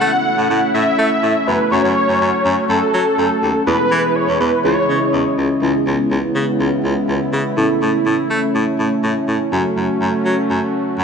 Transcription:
Already playing: A3 C#4 E4 A4 F#5
0.01 A3
0.38 A2
0.50 A2
0.74 A2 E5
0.99 A3
1.23 A2
1.47 F#2 C#4 E4 A4 B4
1.72 F#2 C#4 F#4 A4 C#5
1.84 F#2
2.08 F#2
2.21 F#2
2.45 F#2
2.69 F#2 A4
2.94 F#3
3.18 F#2
3.42 D#2
3.67 E2 E3 B3 E4 G#4 B4
3.91 E3
4.16 C#5
4.28 E2
4.40 E2 B4
4.64 C#2 C#3 C#4 E4 G#4 C#5 D#5
4.89 C#3
5.13 E2
5.38 C#2
5.62 C#2 C#3 G#3 B3 C#4 E4 G#4
5.86 C#2
6.11 C#2
6.35 C#3
6.60 C#2
6.84 C#2
7.08 C#2
7.33 C#3
7.57 A2 A3 C#4 E4 A4
7.82 A2
8.06 A2
8.30 A3
8.55 A2
8.79 A2
9.03 A2
9.28 A2
9.52 F#2 A3 C#4 F#4 A4
9.77 F#2
10.01 F#2
10.26 F#3
10.50 F#2
10.99 F#2

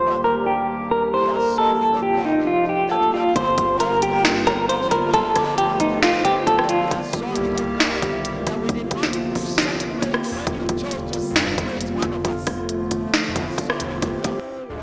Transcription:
Already playing: G2 D#3 G3 A#3 G4 C5
0.24 A#4
0.46 G4
0.91 A#4
1.14 C5
1.36 A#4
1.58 C3 F3 F4 A4
2.03 G4
2.25 D#4
2.47 F4
2.69 G4
2.91 A4
3.14 F4
3.36 G1 D3 G3 A#3 F4 C5, kick, closed hi-hat
3.58 G1, kick, closed hi-hat
3.80 A#4, closed hi-hat
4.02 G4, closed hi-hat
4.25 G2, finger snap, snare, closed hi-hat
4.47 G1 A#4, kick, closed hi-hat
4.69 C5, closed hi-hat
4.81 A#1
4.91 G1 A#4, kick, closed hi-hat
5.14 G1 F3 A3 A4, kick, closed hi-hat
5.36 G1, kick, cross-stick, closed hi-hat
5.58 G4, closed hi-hat
5.80 G1 D#4, closed hi-hat
6.02 F4, finger snap, snare, closed hi-hat
6.25 G1 G4, kick, closed hi-hat
6.47 G1 A4, kick, closed hi-hat
6.59 cross-stick
6.69 F4, closed hi-hat
6.91 G1 D#3 G3 A#3 G4, kick, closed hi-hat
7.13 G1, kick, closed hi-hat
7.36 closed hi-hat
7.58 closed hi-hat
7.80 finger snap, snare, closed hi-hat
8.02 G1, kick, closed hi-hat
8.25 closed hi-hat
8.36 D2
8.47 G1, kick, closed hi-hat
8.69 G1 C3 F3 F4, kick, closed hi-hat
8.91 G1, kick, closed hi-hat
9.03 snare
9.13 closed hi-hat
9.35 G1, open hi-hat
9.58 finger snap, snare, closed hi-hat
9.80 closed hi-hat
10.02 G1, kick, closed hi-hat
10.14 cross-stick
10.24 open hi-hat
10.47 G1 D3 G3, kick, closed hi-hat
10.69 G1, kick, closed hi-hat
10.91 closed hi-hat
11.13 closed hi-hat
11.36 G2, finger snap, snare, closed hi-hat
11.58 G1, kick, closed hi-hat
11.81 closed hi-hat
11.92 A#1
12.02 G1, kick, closed hi-hat
12.25 G1 F3 A3, kick, closed hi-hat
12.47 G1, kick, cross-stick, closed hi-hat
12.69 closed hi-hat
12.91 G1, closed hi-hat
13.14 finger snap, snare, closed hi-hat
13.36 G1, kick, closed hi-hat
13.58 G1, kick, closed hi-hat
13.70 cross-stick
13.80 closed hi-hat
14.02 G1 D#3 G3 A#3 G4, kick, closed hi-hat
14.24 G1, kick, closed hi-hat

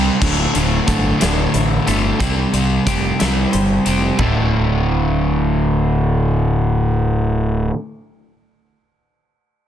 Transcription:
Already playing: C3 G3 C4
0.21 D1 D2 A2 D3, kick, crash
0.54 D1 D2 A2 D3, closed hi-hat
0.87 G1 D2 A2 D3 A3, kick, closed hi-hat
1.20 D1 D2 A2 D3, snare, closed hi-hat
1.54 A1 E4, closed hi-hat
1.86 G1 D2 A2 D3 A3, closed hi-hat
2.20 C2 C3 G3 C4, kick, closed hi-hat
2.53 C2 C3 G3 C4, closed hi-hat
2.87 F1 C3 G3 C4 G4, kick, closed hi-hat
3.19 C2 C3 G3 C4 E4, snare, closed hi-hat
3.53 G1 C5, closed hi-hat
3.85 F1 C3 G3 C4 G4, closed hi-hat
4.17 D1 D2 A2 D3 A3, kick, floor tom
4.21 D3 E4

